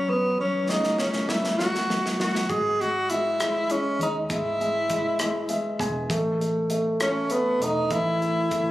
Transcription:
Already playing: grand piano F#3, tenor saxophone C#4
0.08 grand piano F#3, tenor saxophone B3
0.38 grand piano F#3, tenor saxophone C#4
0.69 grand piano C#3, tenor saxophone D#4, snare
0.84 snare
0.98 grand piano F#3, tenor saxophone C#4, snare
1.13 snare
1.29 grand piano F#3, tenor saxophone E4, snare
1.44 snare
1.58 grand piano F#3, tenor saxophone F#4, snare
1.75 snare
1.90 grand piano F#3, snare
2.06 snare
2.20 grand piano F#3, tenor saxophone F#4, snare
2.35 snare
2.50 fingered electric bass G#1, grand piano G#3, tenor saxophone G#4, kick, closed hi-hat
2.80 grand piano G#3, tenor saxophone F#4, closed hi-hat
3.10 grand piano G#3, tenor saxophone E4, closed hi-hat
3.40 grand piano G#3, cross-stick, closed hi-hat
3.69 grand piano G#3, tenor saxophone C#4, closed hi-hat
3.99 fingered electric bass D#2, grand piano G#3, tenor saxophone D#4, closed hi-hat
4.30 fingered electric bass G#1, grand piano G#3, tenor saxophone E4, kick, closed hi-hat
4.61 grand piano G#3, closed hi-hat
4.90 grand piano G#3, kick, closed hi-hat
5.19 grand piano G#3, cross-stick, closed hi-hat
5.49 grand piano G#3 E5, closed hi-hat
5.79 fingered electric bass E1, grand piano G#3 G#5, kick, closed hi-hat
6.10 fingered electric bass A1, grand piano A3, kick, closed hi-hat
6.40 grand piano A3, closed hi-hat
6.70 grand piano A3, closed hi-hat
7.00 grand piano A3, tenor saxophone C#4, cross-stick, closed hi-hat
7.30 grand piano A3, tenor saxophone B3, closed hi-hat
7.60 fingered electric bass E1, grand piano A3, tenor saxophone D#4, closed hi-hat
7.90 fingered electric bass A1, grand piano E3, tenor saxophone E4, kick, closed hi-hat
8.21 grand piano A3, closed hi-hat
8.51 grand piano A3, kick, closed hi-hat

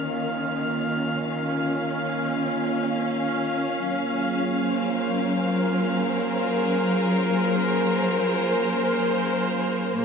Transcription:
Already playing: string section D#3 A#3 C#4 F5, synth drone A#3 F4, synth texture F6
3.81 string section F#3
4.12 string section G#4
4.63 string section C5
4.71 string section A#4
9.94 string section A#2, cello A#3, synth drone A#3 F4, synth texture D#6

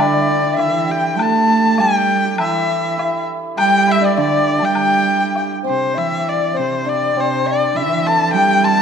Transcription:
Already playing: hammered dulcimer C4 E4 G4 A4
0.00 cello D3, hammered dulcimer D4, erhu D5
0.07 dizi E5
0.14 dizi D5
0.21 dizi E5
0.28 dizi D5
0.44 hammered dulcimer D4
0.54 cello E3, dizi E5
0.58 hammered dulcimer E4, erhu E5, low woodblock
0.86 hammered dulcimer G4, dizi G5
0.92 erhu G5
1.17 cello A3, hammered dulcimer A4, dizi A5, high woodblock
1.22 hammered dulcimer A4, erhu A5
1.35 hammered dulcimer A4
1.43 hammered dulcimer A4
1.50 hammered dulcimer A4
1.59 hammered dulcimer A4, dizi A5
1.67 hammered dulcimer A4
1.73 hammered dulcimer A4
1.78 cello G3, hammered dulcimer G4, dizi G5, erhu G5, low woodblock
2.25 hammered dulcimer G4
2.31 dizi G5
2.38 cello E3, hammered dulcimer E4, erhu E5, dizi G5, high woodblock
2.45 dizi E5
2.97 hammered dulcimer E4, dizi E5, low woodblock
3.57 cello G3, hammered dulcimer G4, dizi G5, erhu G5, high woodblock
3.87 hammered dulcimer E4, dizi E5
3.92 erhu E5
4.00 hammered dulcimer D4, dizi D5
4.05 erhu D5
4.15 cello D3, hammered dulcimer D4, dizi D5, low woodblock
4.19 erhu D5
4.59 cello G3, hammered dulcimer G4, dizi A5
4.63 dizi G5, erhu G5
4.75 high woodblock
5.36 low woodblock
5.63 cello C3, hammered dulcimer C4, dizi C5
5.69 erhu C5
5.95 cello E3, hammered dulcimer E4, dizi E5, erhu E5
6.17 dizi E5
6.25 erhu D5, dizi D5 E5
6.54 hammered dulcimer C4, dizi C5, erhu C5
6.59 cello C3
6.85 hammered dulcimer D4, dizi D5, erhu D5
7.17 cello C3, hammered dulcimer C4, dizi C5, erhu C5
7.21 dizi D5
7.31 dizi C5
7.45 hammered dulcimer D4, erhu D5, dizi E5
7.51 dizi D5
7.75 cello E3, hammered dulcimer E4, erhu E5, dizi E5
8.05 hammered dulcimer A4, erhu A5, dizi A5 C6
8.29 hammered dulcimer A4, erhu G5
8.34 cello G3, hammered dulcimer G4, dizi G5
8.64 hammered dulcimer A4, erhu A5, dizi C6
8.68 dizi A5

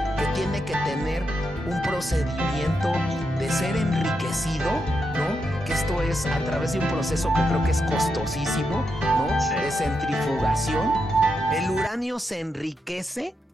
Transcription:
Already playing: upright bass G1, steel-string acoustic guitar G2
0.05 mandolin E5
0.16 steel-string acoustic guitar D3 G3 B3 G4, mandolin B3 G4 D5 A5
0.33 mandolin C5
0.44 upright bass D2, steel-string acoustic guitar D3, mandolin B4
0.72 steel-string acoustic guitar D3 G3 B3 G4, mandolin B3 G4 D5 A5
0.87 steel-string acoustic guitar B3 G4
1.00 upright bass G1, steel-string acoustic guitar G2
1.16 mandolin D5
1.28 steel-string acoustic guitar D3 G3 B3 G4, mandolin B3 G4 D5 G5
1.43 mandolin F5
1.56 upright bass D2, steel-string acoustic guitar A2
1.71 mandolin G5
1.83 steel-string acoustic guitar B2, mandolin B3 G4 D5 G5
2.11 upright bass C2, steel-string acoustic guitar C3
2.26 mandolin E5
2.38 steel-string acoustic guitar E3 G3 C4 E4, mandolin C4 E4 C5 G5
2.53 mandolin F5
2.66 steel-string acoustic guitar G2, upright bass G2
2.80 mandolin G5
2.93 steel-string acoustic guitar E3 G3 C4 E4, mandolin C4 E4 C5 E5 G5
3.08 steel-string acoustic guitar C4 E4
3.21 upright bass C2, steel-string acoustic guitar C3
3.36 mandolin E5
3.48 steel-string acoustic guitar E3 G3 C4 E4, mandolin C4 E4 C5 G5
3.64 mandolin F5
3.77 upright bass G2, steel-string acoustic guitar B2
3.92 mandolin G5
4.04 steel-string acoustic guitar A2, mandolin C4 E4 C5 E5 G5
4.19 mandolin C6
4.32 upright bass G1, steel-string acoustic guitar G2, mandolin B5
4.48 mandolin C6
4.59 steel-string acoustic guitar D3 G3 B3 G4, mandolin B3 G4 D5 G5 A5
4.74 steel-string acoustic guitar B3 G4, mandolin G#5
4.87 upright bass D2, steel-string acoustic guitar D3, mandolin G5
5.02 mandolin F#5
5.14 steel-string acoustic guitar D3 G3 B3 G4, mandolin B3 G4 D5 E5 G5
5.28 steel-string acoustic guitar B3 G4, mandolin D#5
5.42 upright bass G1, steel-string acoustic guitar G2, mandolin D5
5.52 mandolin C5
5.61 mandolin D5
5.69 upright bass G1, steel-string acoustic guitar D3 G3 B3 G4, mandolin B3 G4 D5 E5 G5
5.85 mandolin C5
5.97 upright bass A1, steel-string acoustic guitar D3, mandolin B4
6.12 mandolin C5
6.24 upright bass B1, steel-string acoustic guitar D3 G3 B3 G4, mandolin B3 G4 D5 G5
6.40 steel-string acoustic guitar B3 G4, mandolin D#5
6.52 upright bass C2, steel-string acoustic guitar C3, mandolin E5
6.80 steel-string acoustic guitar E3 G3 C4 E4, mandolin C4 E4 C5 G5
6.95 steel-string acoustic guitar C4 E4
7.08 upright bass G1, steel-string acoustic guitar G2
7.22 mandolin A5
7.34 steel-string acoustic guitar E3 G3 C4 E4, mandolin C4 E4 C5 G5
7.50 steel-string acoustic guitar C4 E4, mandolin F5
7.63 upright bass D2, steel-string acoustic guitar D3, mandolin F#5
7.77 mandolin G5
7.90 steel-string acoustic guitar D3 A3 D4 F#4, mandolin A3 F#4 D5 A5
8.04 steel-string acoustic guitar D4 F#4, mandolin A#5
8.17 upright bass A1, steel-string acoustic guitar A2, mandolin A5
8.32 mandolin D5
8.45 steel-string acoustic guitar D3 A3 D4 F#4, mandolin A3 F#4 D5 F#5 A5
8.60 steel-string acoustic guitar D4 F#4, mandolin A5
8.72 upright bass G1, steel-string acoustic guitar G2, mandolin B5
8.88 mandolin C6
9.01 steel-string acoustic guitar D3 G3 B3 G4, mandolin B3 G4 D5 G5 A5
9.16 steel-string acoustic guitar B3 G4, mandolin F#5
9.28 upright bass D2, steel-string acoustic guitar D3, mandolin G5
9.44 mandolin B4
9.56 steel-string acoustic guitar D3 G3 B3 G4, mandolin B3 G4 D5 G5
9.72 mandolin G5
9.84 upright bass D2, steel-string acoustic guitar D3, mandolin F#5
10.00 mandolin G5
10.12 steel-string acoustic guitar D3 A3 D4 F#4, mandolin A3 F#4 D5 A5
10.27 steel-string acoustic guitar D4 F#4, mandolin A#5
10.39 upright bass A1, steel-string acoustic guitar A2, mandolin A5
10.55 mandolin D5
10.66 steel-string acoustic guitar D3 A3 D4 F#4, mandolin A3 F#4 D5 F#5 A5
10.81 steel-string acoustic guitar D4 F#4, mandolin A5
10.95 upright bass G1, steel-string acoustic guitar G2, mandolin B5
11.09 mandolin A5
11.22 steel-string acoustic guitar D3 G3 B3 G4, mandolin B3 G4 D5 G5 A5
11.37 steel-string acoustic guitar B3 G4, mandolin G5
11.50 upright bass D2, steel-string acoustic guitar A2
11.77 steel-string acoustic guitar B2, mandolin B3 G4 D5 A5

